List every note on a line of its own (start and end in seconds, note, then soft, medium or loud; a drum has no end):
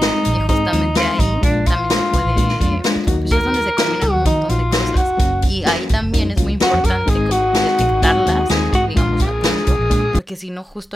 0.00 0.10 G#1 medium
0.00 0.29 G#3 medium
0.00 0.29 C4 medium
0.00 0.49 D#4 medium
0.00 0.29 D#4 medium
0.00 0.29 G#4 medium
0.00 snare loud
0.00 closed hi-hat medium
0.25 0.35 A#1 medium
0.25 closed hi-hat medium
0.37 0.46 G#1 medium
0.49 0.66 G#2 medium
0.49 0.62 G#3 medium
0.49 0.63 C4 medium
0.49 0.62 D#4 medium
0.49 0.93 D#4 medium
0.49 0.63 G#4 medium
0.49 kick medium
0.49 closed hi-hat medium
0.73 1.08 D#2 medium
0.73 0.86 G#3 medium
0.73 0.86 C4 medium
0.73 0.86 D#4 medium
0.73 0.86 F4 medium
0.73 closed hi-hat medium
0.95 1.23 G#3 medium
0.95 1.23 C4 medium
0.95 1.23 D#4 medium
0.95 1.21 F4 medium
0.95 1.24 G#4 medium
0.95 snare loud
0.95 closed hi-hat medium
1.19 1.37 A1 medium
1.19 1.43 D#4 medium
1.19 kick medium
1.19 closed hi-hat medium
1.41 1.99 A#1 medium
1.41 1.69 G#3 medium
1.41 1.70 A#3 medium
1.41 1.70 D4 medium
1.41 1.69 D4 medium
1.41 1.70 F4 medium
1.41 kick loud
1.41 closed hi-hat medium
1.66 3.08 F4 medium
1.66 kick medium
1.66 closed hi-hat medium
1.89 2.17 G#3 medium
1.89 2.17 A#3 medium
1.89 2.17 D4 medium
1.89 2.17 F4 medium
1.89 snare loud
1.89 closed hi-hat medium
2.13 2.22 C2 medium
2.13 kick medium
2.13 closed hi-hat medium
2.25 2.34 A#1 medium
2.36 2.55 A#2 medium
2.36 2.50 G#3 medium
2.36 2.50 A#3 medium
2.36 2.51 D4 medium
2.36 2.51 F4 medium
2.36 kick medium
2.36 closed hi-hat medium
2.49 snare soft
2.60 2.78 F2 medium
2.60 2.74 G#3 medium
2.60 2.74 A#3 medium
2.60 2.74 D4 medium
2.60 2.74 F4 medium
2.60 kick medium
2.60 closed hi-hat medium
2.84 3.08 G#3 medium
2.84 3.06 A#3 medium
2.84 3.08 D4 medium
2.84 3.08 F4 medium
2.84 snare loud
2.84 closed hi-hat medium
2.96 muted fingered electric bass stroke soft
3.07 3.69 D#2 medium
3.07 3.64 F#3 medium
3.07 3.64 A#3 medium
3.07 3.64 D#4 medium
3.07 3.64 F#4 medium
3.07 kick medium
3.07 closed hi-hat medium
3.31 4.05 A#4 loud
3.31 kick loud
3.31 closed hi-hat medium
3.54 closed hi-hat medium
3.78 4.05 F#3 medium
3.78 4.06 A#3 medium
3.78 4.06 D#4 medium
3.78 4.06 F4 medium
3.78 snare medium
3.78 closed hi-hat medium
4.01 4.11 C#2 medium
4.01 4.26 F#4 medium
4.01 closed hi-hat medium
4.14 4.23 D#2 medium
4.25 4.43 D#3 medium
4.25 4.39 F#3 medium
4.25 4.39 A#3 medium
4.25 4.39 D#4 medium
4.25 4.51 D#4 medium
4.25 4.39 F#4 medium
4.25 kick medium
4.25 closed hi-hat medium
4.49 4.95 A#1 medium
4.49 4.63 F#3 medium
4.49 4.63 A#3 medium
4.49 4.63 D#4 medium
4.49 4.99 F4 medium
4.49 4.63 F#4 medium
4.49 closed hi-hat medium
4.72 5.00 F#3 medium
4.72 5.00 A#3 medium
4.72 5.00 D#4 medium
4.72 5.00 F#4 medium
4.72 snare loud
4.72 closed hi-hat medium
4.95 5.13 F1 medium
4.95 5.44 F#4 medium
4.95 kick medium
4.95 closed hi-hat medium
5.17 5.76 F#1 loud
5.17 5.46 F#3 medium
5.17 5.46 A#3 medium
5.17 5.46 C#4 medium
5.17 5.47 F#4 medium
5.17 kick loud
5.17 closed hi-hat medium
5.42 kick medium
5.42 closed hi-hat medium
5.65 5.93 F#3 medium
5.65 5.93 A#3 medium
5.65 5.94 C#4 medium
5.65 5.94 F#4 medium
5.65 snare loud
5.65 closed hi-hat medium
5.89 5.99 G#1 medium
5.89 kick medium
5.89 closed hi-hat medium
6.02 6.11 F#1 medium
6.12 6.31 F#2 medium
6.12 6.27 F#3 medium
6.12 6.27 A#3 medium
6.12 6.27 C#4 medium
6.12 6.27 D#4 medium
6.12 kick medium
6.12 closed hi-hat medium
6.36 6.55 C#2 medium
6.36 6.51 F#3 medium
6.36 6.51 A#3 medium
6.36 6.51 C#4 medium
6.36 6.51 F4 medium
6.36 kick medium
6.36 closed hi-hat medium
6.60 6.88 F#3 medium
6.60 6.88 A#3 medium
6.60 6.88 C#4 medium
6.60 6.88 F#4 medium
6.60 6.87 F#4 medium
6.60 muted fingered electric bass stroke soft
6.60 snare loud
6.60 closed hi-hat medium
6.73 6.82 F2 medium
6.84 7.02 F#2 medium
6.84 7.11 A#4 loud
6.84 kick medium
6.84 closed hi-hat medium
7.06 7.64 G#1 loud
7.06 8.94 D#3 medium
7.06 7.35 G#3 medium
7.06 10.19 G#3 medium
7.06 7.35 C4 medium
7.06 8.94 C4 medium
7.06 7.35 D#4 medium
7.06 8.94 D#4 medium
7.06 7.35 G#4 medium
7.06 7.34 G#4 loud
7.06 kick loud
7.06 closed hi-hat medium
7.31 8.03 F#4 loud
7.31 closed hi-hat medium
7.53 7.82 G#3 medium
7.53 7.82 C4 medium
7.53 7.82 D#4 medium
7.53 7.82 G#4 medium
7.53 snare loud
7.53 closed hi-hat medium
7.67 snare soft
7.78 7.88 A#1 medium
7.78 closed hi-hat medium
7.91 8.00 G#1 medium
8.02 8.20 G#2 loud
8.02 8.16 G#3 medium
8.02 8.16 C4 medium
8.02 8.16 D#4 medium
8.02 8.16 F4 medium
8.02 8.47 F#4 medium
8.02 kick medium
8.02 closed hi-hat medium
8.25 8.44 D#2 medium
8.25 8.39 G#3 medium
8.25 8.39 C4 medium
8.25 8.40 D#4 medium
8.25 8.39 G#4 medium
8.25 closed hi-hat medium
8.49 8.68 D#2 medium
8.49 8.77 G#3 medium
8.49 8.77 C4 medium
8.49 8.77 D#4 medium
8.49 8.77 G#4 medium
8.49 8.72 G#4 medium
8.49 snare medium
8.49 closed hi-hat medium
8.73 8.91 G#2 medium
8.73 8.85 F#4 medium
8.73 kick medium
8.73 closed hi-hat medium
8.95 9.53 A#1 medium
8.95 10.19 F3 medium
8.95 9.23 G#3 medium
8.95 9.23 A#3 medium
8.95 10.19 A#3 medium
8.95 9.24 D4 medium
8.95 10.19 D4 medium
8.95 9.24 F4 loud
8.95 9.19 F4 medium
8.95 kick loud
8.95 closed hi-hat medium
9.20 10.19 G#4 loud
9.20 kick medium
9.20 closed hi-hat medium
9.43 9.71 G#3 medium
9.43 9.71 A#3 medium
9.43 9.71 D4 medium
9.43 9.71 F4 medium
9.43 snare loud
9.43 closed hi-hat medium
9.56 snare soft
9.67 9.76 C2 medium
9.67 kick medium
9.67 closed hi-hat medium
9.79 9.88 A#1 medium
9.90 10.09 A#2 medium
9.90 10.04 G#3 medium
9.90 10.04 A#3 medium
9.90 10.04 D4 medium
9.90 10.04 G#4 medium
9.90 kick medium
9.90 closed hi-hat medium
10.13 10.19 F2 medium
10.13 10.19 G#3 medium
10.13 10.19 A#3 medium
10.13 10.19 D4 medium
10.13 10.19 F4 medium
10.13 kick medium
10.13 closed hi-hat medium